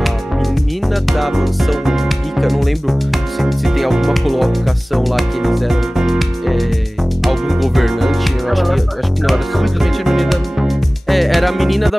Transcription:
Already playing: F#1 F#3 A#3 C#4 G#4
0.06 finger snap, kick, shaker
0.19 closed hi-hat, shaker
0.32 F#1
0.44 closed hi-hat, shaker
0.57 kick, shaker
0.70 closed hi-hat, shaker
0.83 F#1, shaker
0.95 closed hi-hat, shaker
1.08 F#3 A#3 C#4 F4, finger snap, kick, shaker
1.21 closed hi-hat, shaker
1.34 F#1, shaker
1.47 closed hi-hat, shaker
1.60 G#3 C4 C#4 F4, kick, shaker
1.72 closed hi-hat, shaker
1.85 C#2 G#3 C4 C#4 F4, shaker
1.98 closed hi-hat, shaker
2.11 finger snap, kick, shaker
2.24 closed hi-hat, shaker
2.37 C#2
2.50 closed hi-hat, shaker
2.62 kick, shaker
2.75 closed hi-hat, shaker
2.88 C#2, shaker
3.01 closed hi-hat, shaker
3.13 G#3 C4 C#4 F4, finger snap, kick, shaker
3.26 closed hi-hat, shaker
3.39 C#2, shaker
3.52 closed hi-hat, shaker
3.65 F3 A#3 C#4 F4, kick, shaker
3.78 closed hi-hat, shaker
3.90 A#1 F3 A#3 C#4 F4, shaker
4.03 closed hi-hat, shaker
4.16 finger snap, kick, shaker
4.29 closed hi-hat, shaker
4.42 A#1, shaker
4.55 closed hi-hat, shaker
4.67 kick, shaker
4.80 closed hi-hat, shaker
4.93 A#1, shaker
5.06 closed hi-hat, shaker
5.18 F3 A#3 C#4 F4, finger snap, kick, shaker
5.31 closed hi-hat, shaker
5.44 A#1, shaker
5.57 closed hi-hat, shaker
5.70 F3 A#3 C4 F4, kick, shaker
5.83 closed hi-hat, shaker
5.95 F1 F3 A#3 C4 F4, shaker
6.08 closed hi-hat, shaker
6.21 finger snap, kick, shaker
6.34 closed hi-hat, shaker
6.47 F1
6.60 closed hi-hat, shaker
6.72 kick, shaker
6.85 closed hi-hat, shaker
6.98 F1, shaker
7.11 closed hi-hat, shaker
7.24 F3 A#3 C4 F4, finger snap, kick, shaker
7.37 closed hi-hat, shaker
7.49 F1, shaker
7.62 closed hi-hat, shaker
7.75 F#3 A#3 C#4 F4, kick, shaker
7.88 closed hi-hat, shaker
8.01 F#1 F#3 A#3 C#4 F4, shaker
8.14 closed hi-hat, shaker
8.26 finger snap, kick, shaker
8.39 closed hi-hat, shaker
8.52 F#1
8.65 closed hi-hat, shaker
8.78 kick, shaker
8.91 closed hi-hat, shaker
9.03 F#1, shaker
9.16 closed hi-hat, shaker
9.29 F#3 A#3 C#4 F4, finger snap, kick, shaker
9.42 closed hi-hat, shaker
9.54 F#1, shaker
9.67 closed hi-hat, shaker
9.80 G#3 C4 C#4 F4, kick, shaker
9.93 closed hi-hat, shaker
10.06 C#2 G#3 C4 C#4 F4, shaker
10.19 closed hi-hat, shaker
10.31 finger snap, kick, shaker
10.44 closed hi-hat, shaker
10.57 C#2
10.70 closed hi-hat, shaker
10.83 kick, shaker
10.96 closed hi-hat, shaker
11.09 C#2, shaker
11.21 closed hi-hat, shaker
11.34 G#3 C4 C#4 F4, finger snap, kick, shaker
11.47 closed hi-hat, shaker
11.59 C#2, shaker
11.72 closed hi-hat, shaker
11.85 F3 A#3 C#4 F4, kick, shaker

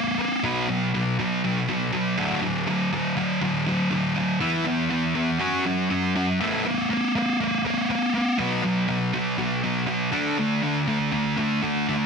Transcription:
Already playing: A3 B3
0.18 A3 B3
0.44 B2 F#3 B3
0.69 B2 F#3
0.94 B2 F#3
1.19 B2 F#3
1.44 B2 F#3
1.68 B2 F#3
1.93 B2 F#3
2.18 D3 F#3 A3
2.42 D3 F#3
2.67 D3 F#3
2.92 D3 F#3
3.17 D3 F#3
3.41 D3 F#3
3.66 D3 F#3
3.91 D3 F#3
4.16 D3 F#3
4.40 E3 B3 E4
4.65 E3 B3
4.91 E3 B3
5.15 E3 B3
5.39 F#3 C#4 F#4
5.65 F#3 C#4
5.90 F#3 C#4
6.16 F#3 C#4
6.40 A3 B3 E4
6.65 A3 B3
6.90 A3 B3
7.15 A3 B3
7.40 A3 B3
7.65 A3 B3
7.90 A3 B3
8.14 A3 B3
8.38 B2 F#3 B3
8.63 B2 F#3
8.88 B2 F#3
9.13 B2 F#3
9.38 B2 F#3
9.63 B2 F#3
9.87 B2 F#3
10.12 D3 A3 D4
10.38 D3 A3
10.62 D3 A3
10.87 D3 A3
11.12 D3 A3
11.37 D3 A3
11.63 D3 A3
11.89 D3 A3

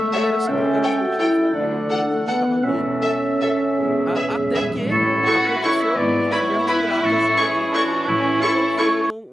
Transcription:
Already playing: A3 A4 E5
0.13 A4 C#5 E5 F#5
0.47 C#2 C#4 A4 E5 G5
0.82 A4 C#5 G5
1.01 F#4
1.19 E4 A4 C#5 G5
1.53 D2 D4 D5 F#5
1.89 A4 F#5
2.09 A3
2.27 B3 A4 F#5
2.64 E1 E2 C#4 A4 E5
3.02 A4 E5
3.41 A4 E5
3.79 E1 E2 G#4
3.87 E2
3.95 E2
4.02 E2
4.10 E2
4.16 E2 G#4 B4 E5
4.27 E2
4.36 E2
4.44 E2
4.52 E2 G#4 B4 E5
4.60 E2
4.68 E2
4.76 E2
4.83 E2
4.91 A1 A2 E3 C#4 E4 A4 C#6
5.26 E4 F#4 A4 C#6
5.46 B4
5.62 E4 A4 C#5 C#6
5.81 E5
5.96 G#1 G#2 B3 E4 D5 B5
6.31 E4 B4 C#5 B5
6.68 E4 B4 B5
7.02 A1 A2 E3 C#4 E4 A4 C#6
7.37 E4 G#4 A4 C#6
7.73 D4 E4 F#4 A4 C#6
8.07 A1 A2 C#4 E4 C#6
8.42 E4 A4 C#6
8.78 A3 E4 A4 C#5 C#6

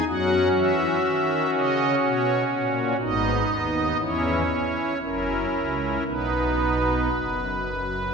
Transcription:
0.07 F#2 F#3 C#4 F#4 F#5
0.56 E3 E5
1.05 D#3
1.54 C#3 D#5
2.03 B2 C#5
2.52 A#2
3.01 G#1 G#2 B3 D#4 D#5
3.51 D#2
4.00 E2 E3 C#4 E4 C#5
4.51 E4
5.02 F#1 F#2 C#4 E4 A#4
5.54 C#2
6.06 B1 B2 B3 D#4 B4
7.12 F#1 F#2

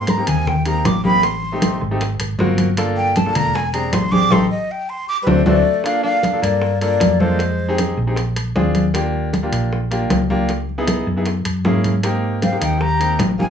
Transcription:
Already playing: G#2 C6
0.07 A#5, high bongo, high conga, high timbale, low timbale
0.18 A#3 C4 D#4 G4
0.27 D#2 G#5, high bongo, low conga, high timbale
0.47 G5, high bongo, high conga, low conga
0.65 A#3 C4 D#4 G4 A#5, high bongo, high conga, high timbale
0.85 A1 D6, high bongo, low bongo, high conga, high timbale, low timbale
1.04 A#3 C4 D#4 G4 B5, high bongo, high conga
1.23 C6, high bongo, high conga, high timbale
1.43 high conga
1.52 A3 C4 D#4 G4
1.62 high bongo, high conga, high timbale, low timbale
1.81 G#1, high bongo, high conga
1.91 A3 C4 D#4 G4
2.01 high bongo, high conga, high timbale
2.20 G#1, high bongo, high conga, high timbale
2.39 G1 A#3 C4 F4 F#4, high bongo, low bongo, high conga, low timbale
2.58 high bongo, high conga, high timbale
2.77 A#3 D4 F4 A4, high bongo, high conga, high timbale
2.97 G5, high conga
3.16 A5, high bongo, high conga, high timbale, low timbale
3.26 A#3 D4 F4 A4
3.35 E1 A#5, high bongo, low conga, high timbale
3.55 G#5, high bongo, high conga
3.73 C4 D4 G4 G#4 A#5, high bongo, high conga, high timbale
3.92 A1 C6, high bongo, low bongo, high conga, high timbale, low timbale
4.12 C4 D4 G4 G#4 D6, high bongo, high conga
4.31 A1 D#4 G4 A4 C6, low bongo, high conga, high timbale
4.51 D#5
4.71 G5
4.89 C6
5.08 D6
5.23 G3 B4, high timbale
5.27 D2 A3 C4 D4 F#4 C5, low bongo, high conga
5.46 D2 A3 C4 D4 F#4 D5, low bongo, high conga, high timbale
5.84 A#3 D4 F4 A4 F5, high bongo, high conga, high timbale
6.03 D4 F5, high conga
6.23 high bongo, high conga, high timbale, low timbale
6.33 A#3 D4 F4 A4
6.42 G2 A#3 D5, high bongo, high timbale
6.62 high bongo, high conga
6.81 A#3 D4 F4 A4 D5, high bongo, high conga, high timbale
7.00 F2, high bongo, low bongo, high conga, high timbale, low timbale
7.20 G#3 A#3 D4 F4 A4 C5, high bongo, high conga
7.39 high bongo, high conga, high timbale
7.60 high conga
7.69 C4 D#4 G4 G#4
7.78 high bongo, high conga, high timbale, low timbale
7.97 A#1, high bongo, high conga
8.07 C4 D#4 G4 G#4
8.16 high bongo, high conga, high timbale
8.36 high bongo, high conga, high timbale
8.56 D#2 C4 D4 F4 G#4, high bongo, low bongo, high conga, low timbale
8.75 high bongo, high conga, high timbale
8.94 A#3 D4 F4 G4, high bongo, high conga, high timbale
9.14 high conga
9.33 high bongo, high conga, high timbale, low timbale
9.43 A#3 D4 F4 G4
9.52 A#1, high bongo, high timbale
9.72 high bongo, high conga
9.91 A#3 D4 F4 G4, high bongo, high conga, high timbale
10.10 C#2, high bongo, low bongo, high conga, high timbale, low timbale
10.30 A#3 D4 F4 G4, high bongo, high conga
10.49 high bongo, high timbale
10.69 high conga
10.78 B3 D#4 E4 G#4
10.88 high bongo, high conga, high timbale, low timbale
11.07 F#2, high bongo, high conga
11.16 B3 D#4 E4 G#4
11.26 high bongo, high conga, high timbale
11.45 F#2, high bongo, high conga, high timbale
11.65 G#2 A#3 C#4 E4 G#4, high bongo, low bongo, high conga, low timbale
11.84 high bongo, high conga, high timbale
12.03 A#3 C4 D#4 G4, high bongo, high conga, high timbale
12.24 high conga
12.42 C4 F5, high bongo, high conga, high timbale, low timbale
12.52 A#3 C4 D#4 G4
12.60 D#2 D#4 G5, high bongo, high timbale
12.79 G4 A#5, high bongo, high conga
13.00 A#3 C4 D#4 G4, high bongo, high conga, high timbale
13.19 A1, high bongo, low bongo, high conga, high timbale, low timbale
13.39 A#3 C4 D#4 F4 G4 G#5, high bongo, high conga

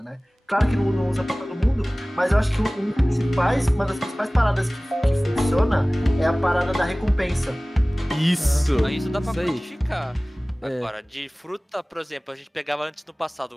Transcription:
0.57 G#1 A#3 C4, kick, ride
0.62 D#4 G4
1.16 ride
1.28 cross-stick, hi-hat pedal, ride
1.63 G1, kick
1.84 cross-stick, ride
1.98 ride
2.31 G#1, kick
2.52 cross-stick, ride
2.65 cross-stick, hi-hat pedal, ride
2.96 A#1 C4 C#4, kick
3.01 F4 G4
3.09 G#4
3.20 ride
3.33 ride
3.68 kick
3.88 ride
4.01 cross-stick, hi-hat pedal, ride
4.35 A#1, kick
4.56 ride
4.70 ride
4.91 C5 F5
5.03 G#1 G#4 C#5, kick
5.25 F4 A#4, ride
5.36 G1 B3 D4 F4 A4, cross-stick, hi-hat pedal, ride
5.58 kick
5.72 G1
5.93 ride
6.03 F#1 A#3 C#4 E4, kick, ride
6.09 G#4
6.61 ride
6.74 cross-stick, hi-hat pedal, ride
7.08 kick
7.29 E1, cross-stick, ride
7.43 ride
7.76 F#1, kick
7.97 cross-stick, ride
8.10 cross-stick, hi-hat pedal, ride
8.44 C2
8.66 ride
8.75 B1 G#3 C#4 D#4, kick, ride
8.81 F#4
9.34 ride
9.47 cross-stick, hi-hat pedal, ride
9.81 A#1, kick
10.02 ride
10.15 kick, ride
10.37 B1
10.49 B2, kick
10.71 ride
10.83 B1 F4 A#4, cross-stick, hi-hat pedal, ride
11.04 D#4 G#4, kick
11.17 C#2 C#4 F#4
11.39 C2 D#4 G#4, ride

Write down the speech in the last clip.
né? Claro que não, não usa para todo mundo, mas eu acho que um dos principais, uma das principais paradas que, que funciona é a parada da recompensa. Isso. Aí isso dá pra aí. quantificar. É. Agora, de fruta, por exemplo, a gente pegava antes no passado,